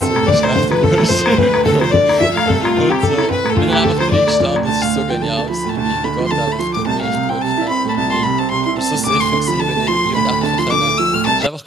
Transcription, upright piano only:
Already playing: C2
0.00 C4
0.15 A2
0.28 D2
0.43 A2
0.55 D3
0.70 F3
0.83 D3
0.99 A3
1.11 F3
1.27 A2
1.39 D2
1.54 A2
1.66 D3
1.81 F3
1.93 D3
2.09 A3
2.20 F3
2.36 A2
2.49 C2
2.63 A2
2.75 C3
2.91 C4
3.02 C3
3.17 E4
3.29 C4
3.44 A2
3.56 D2
3.71 A2
3.85 D3
4.00 F3
4.12 D3
4.27 A3
4.40 F3
4.55 A2
4.67 D2
4.83 A2
4.96 D3
5.11 F3
5.22 D3
5.38 A3
5.50 F3
5.65 A2
5.77 D2
5.92 A2
6.04 D3
6.19 F3
6.32 D3
6.47 A3
6.59 F3
6.76 A2
6.87 C2
7.02 A2
7.14 C3
7.30 C4
7.43 C3
7.57 E4
7.70 C4
7.84 A2
7.97 C2
8.12 A2
8.25 C3
8.40 C4
8.51 C3
8.66 E4
8.78 C4
8.94 A2
9.06 D2
9.20 A2
9.33 D3
9.48 F3
9.62 D3
9.76 A3
9.88 F3
10.04 A2
10.16 D2
10.31 A2
10.43 D3
10.59 F3
10.71 D3
10.86 A3
10.99 F3
11.13 A2
11.26 C2
11.42 A2

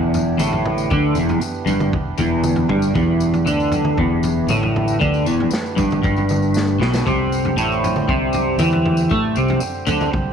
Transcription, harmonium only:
Already playing: E3 B3 D4 G4 B4
7.04 D3 G3 C4 G4 C5

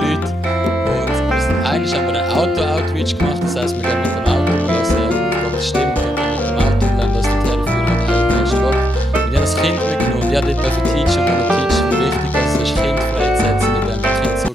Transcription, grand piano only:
Already playing: G3 G4 G5
0.23 F3 F4 F5
0.65 A3 A4 C5
0.86 A3 A4 C5
1.29 A3 A4 C5
1.71 F3 F4 F5
2.14 F3 F4 F5
2.57 A3 A4 C5
2.99 A3 A4 C5
3.20 F3 F4 F5
3.62 F3 F4 F5
4.05 A3 A4 C5
4.25 F3 F4 F5
4.46 A3 A4 C5
4.68 A3 A4 C5
4.89 A3 A4 C5
5.10 F#3 A4 F5
5.53 A#3 A#4 C5
5.96 A#3 A#4 C5
6.39 A#3 A#4 C5
6.82 G3 G4 G5
7.03 G3 G4 G5
7.46 A#3 A#4 D5
7.66 G3 G4 G5
7.88 A#3 A#4 D5
8.10 A#3 A#4 D5
8.31 A#3 A#4 D5
8.52 G3 G4 G5
8.95 A#3 A#4 C5
9.37 A3 A4 C5
9.79 A3 A4 C5
10.21 F3 F4 F5
10.42 F3 F4 F5
10.85 A3 A4 A#4
11.05 F3 F4 F5
11.27 A3 A4 A#4
11.49 A3 A4 A#4
11.70 A3 A4 A#4
11.91 F#3 F#4 F#5
12.34 A3 A4 C5
12.76 A3 A4 C5
13.18 A3 A4 C5
13.60 G3 G4 G5
13.82 G3 G4 G5
14.24 A#3 A#4 D5
14.45 G3

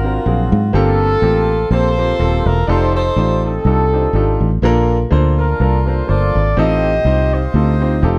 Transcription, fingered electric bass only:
Already playing: G#1
0.26 A#1
0.52 G#2
0.74 G1
1.22 A1
1.70 A#1
2.19 D#1
2.46 E1
2.68 F1
3.16 A1
3.65 C2
4.13 G#1
4.40 A1
4.62 A#1
5.11 D2
5.60 C2
6.09 G1
6.35 G#1
6.57 A1
7.05 C2
7.54 D2
8.03 F1

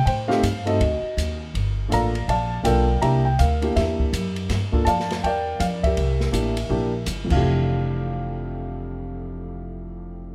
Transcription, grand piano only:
0.06 C5 G5
0.28 A3 C4 D#4 G4 F5
0.65 A3 C4 D#4 F#4 A4 D#5
1.88 A#3 D4 F4 A4 D5 F5
1.93 A#5
2.29 D5 F5 A5
2.63 A#3 D4 F4 A4 A#4 D5 G5
3.02 A#3 D4 E4 G4 E5 G5 A#5
3.25 G5
3.39 A#4 F5
3.62 A#3 D4 E4 G4
3.76 G4 A#4 E5
4.72 A#3 D4 F4 A4
4.85 D5 F5 A5
5.24 A#4 D5 G5
5.60 F5
5.83 G4 A#4 E5
6.31 A#3 D4 E4 G4
6.69 A#3 D4 E4 G4
7.24 F2 E3
7.29 A3 D4 F5
7.36 G4

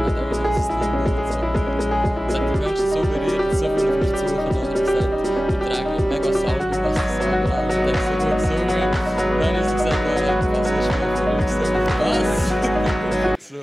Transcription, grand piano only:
Already playing: G#3 C#4 E4 G#4
0.07 G#3
0.20 C#4
0.32 G#3
0.44 G#4
0.57 G#3
0.69 E4
0.81 G#3
0.93 C#4
1.06 G#3
1.18 G#4
1.30 G#3
1.42 E4
1.55 G#3
1.67 C#4
1.79 G#3
1.91 G#4
2.04 G#3
2.17 E4
2.29 G#3
2.41 C#4
2.54 G3
2.66 G4
2.79 G3
2.91 D#4
3.03 G3
3.15 C#4
3.27 G3
3.39 G4
3.52 G3
3.64 D#4
3.77 G3
3.88 C#4
4.01 G3
4.13 G4
4.26 G3
4.38 D#4
4.50 G3
4.62 C#4
4.75 G3
4.87 G4
4.99 G3
5.12 D#4
5.24 G3
5.36 C#4
5.48 G3
5.61 G4
5.74 G3
5.85 D#4
5.98 G3
6.11 C#4
6.23 G3
6.35 G4
6.48 F#3
6.60 F#4
6.72 F#3
6.84 D#4
6.96 F#3
7.08 B3
7.20 F#3
7.33 F#4
7.45 F#3
7.57 D#4
7.69 F#3
7.82 B3
7.94 F#3
8.06 F#4
8.19 F#3
8.31 D#4
8.44 F#3
8.56 B3
8.68 F#3
8.81 F#4
8.94 F#3
9.06 D#4
9.18 F#3
9.31 B3
9.42 F#3
9.55 F#4
9.67 F#3
9.80 D#4
9.91 F#3
10.04 B3
10.16 F#3
10.29 F#4
10.40 F#3
10.53 D#4
10.65 F#3
10.78 B3
10.90 F#3
11.02 F#4
11.15 F#3
11.27 D#4
11.39 F#3
11.51 B3
11.62 F#3
11.75 F#4
11.88 F#3
12.00 D#4
12.12 F#3
12.25 B3
12.38 F#3
12.50 F#4
12.63 F#3
12.75 D#4
12.87 F#3
12.99 B3
13.12 F#3
13.24 F#4

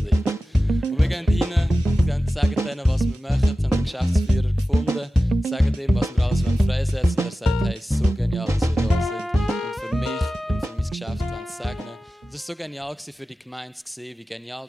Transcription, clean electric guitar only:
0.12 G#3
0.26 G#3
0.41 muted clean electric guitar stroke
0.70 A#3
0.83 C4
1.12 muted clean electric guitar stroke
1.28 G#3
1.42 muted clean electric guitar stroke
1.70 F3
1.85 G#3
1.99 F3
2.28 muted clean electric guitar stroke
2.43 G#3
2.56 G#3
2.71 muted clean electric guitar stroke
3.01 A#3
3.43 G#3
3.72 A#3
3.87 muted clean electric guitar stroke
4.16 G#3
4.29 G3
4.58 muted clean electric guitar stroke
4.73 A#3
4.87 A#3
5.02 muted clean electric guitar stroke
5.31 A#3
5.45 C4
5.74 muted clean electric guitar stroke
5.89 G3
6.02 muted clean electric guitar stroke
6.31 F3
6.46 A#3
6.60 G3
6.89 muted clean electric guitar stroke
7.04 F3
7.18 F3
7.33 muted clean electric guitar stroke
7.61 G3
8.04 G3
8.33 F3
8.48 muted clean electric guitar stroke
8.77 A#3
8.90 F3
9.19 muted clean electric guitar stroke
9.35 G#3
9.48 G#3
9.64 muted clean electric guitar stroke
9.93 A#3
10.06 C4
10.35 muted clean electric guitar stroke
10.50 G#3
10.63 muted clean electric guitar stroke
10.92 F3
11.07 G#3
11.20 F3
11.49 muted clean electric guitar stroke
11.65 G#3
11.78 G#3
11.94 muted clean electric guitar stroke
12.22 A#3
12.65 G#3
12.93 A#3
13.09 muted clean electric guitar stroke
13.38 G#3

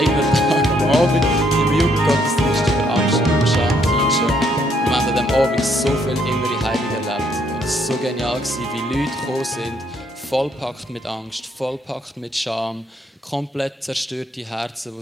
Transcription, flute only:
Already playing: A#5
0.09 G#5
0.96 G#5
1.41 C6
1.70 C6
1.98 A#5
2.41 G#5
3.86 C6
4.30 A#5
4.71 G#5
5.30 E5
6.17 C6
6.62 A5
7.04 G#5
7.62 A5
8.49 C6
8.95 A#5
9.37 G#5
9.96 F5
10.83 C6
11.27 A#5
11.70 G#5

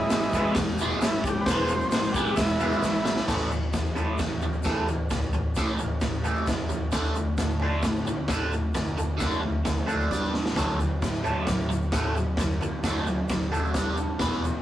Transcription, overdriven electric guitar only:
0.13 E3 G#3
0.35 E3 G#3 B3
0.57 E3 G#3
0.81 E3 G#3 B3
1.05 E3 G#3
1.27 E3 G#3
1.50 E3 G#3 B3
1.72 E3 G#3
1.95 E3 G#3
2.16 E3 G#3 B3
2.39 E3 G#3
2.60 E3 G#3 B3
2.82 E3 G#3
3.05 E3 G#3
3.28 A2 E3 A3
3.50 A2 E3
3.73 A2 E3
3.95 A2 E3 A3
4.20 A2 E3
4.43 A2 E3
4.64 A2 E3 A3
4.88 A2 E3
5.11 A2 E3
5.33 A2 E3
5.57 A2 E3 A3
5.80 A2 E3
6.03 A2 E3
6.24 A2 E3 A3
6.49 A2 E3
6.70 A2 E3
6.92 D3 A3 D4
7.16 D3 A3
7.41 D3 A3
7.62 D3 A3 D4
7.85 D3 A3
8.07 D3 A3
8.29 D3 A3 D4
8.53 D3 A3
8.75 D3 A3
8.97 D3 A3
9.18 D3 A3 D4
9.42 D3 A3
9.65 D3 A3
9.87 D3 A3 D4
10.11 G3 D4 G4
10.34 G3 D4
10.57 D3 F#3 A3
10.79 D3 F#3
11.02 D3 F#3
11.24 D3 F#3 A3
11.48 D3 F#3
11.69 D3 F#3
11.93 D3 F#3 A3
12.15 D3 F#3
12.39 D3 F#3
12.61 D3 F#3
12.84 D3 F#3 A3
13.08 D3 F#3
13.31 D3 F#3
13.52 D3 F#3 A3
13.76 G3 D4 G4
13.97 G3 D4
14.19 E3 B3 E4
14.44 E3 B3

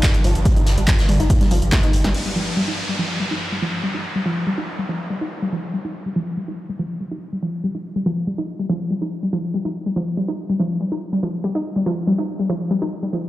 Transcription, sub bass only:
0.14 G1
0.24 G1
0.35 G1
0.57 G1
0.67 G1
0.78 G1
0.99 G1
1.09 G1
1.20 G1
1.41 G1
1.51 G1
1.62 G1
1.83 G1
1.93 G1
2.04 G1

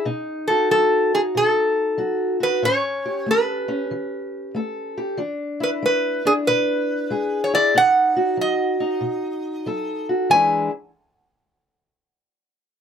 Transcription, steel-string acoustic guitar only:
0.05 B2 D#4
0.50 F#4
0.71 F#3
1.14 D#4
1.35 B2
1.98 F#3 F#4
2.40 F#4
2.62 A2 C#4
3.06 G4
3.26 A3
3.68 C#4
3.91 E3
4.55 A3 A4
4.98 G4
5.17 E3 D4
5.60 E4
5.83 G#3
6.25 D4
6.47 B2
7.10 G#3 G#4
7.53 E4
7.74 B2 D#4
8.16 F#4
8.37 F#3
8.80 D#4
9.01 B2
9.66 F#3 A4
10.09 F#4
10.30 E3 G#3 D4 E4 G#4

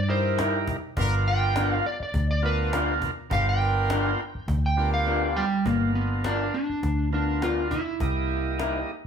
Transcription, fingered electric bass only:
Already playing: G2
0.97 G1
2.00 muted fingered electric bass stroke
2.14 D2
3.31 G1
4.35 muted fingered electric bass stroke
4.48 D2
5.66 G1
6.69 muted fingered electric bass stroke
6.83 D2
8.00 C2

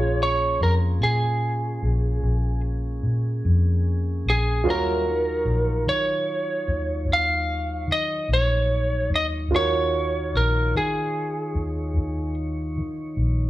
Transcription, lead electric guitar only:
Already playing: C#5
0.23 C#5
0.63 A#4
1.03 G#4
4.30 G#4
4.70 A#4
5.89 C#5
7.13 F5
7.92 D#5
8.33 C#5
9.16 D#5
9.56 C#5
10.37 A#4
10.77 G#4

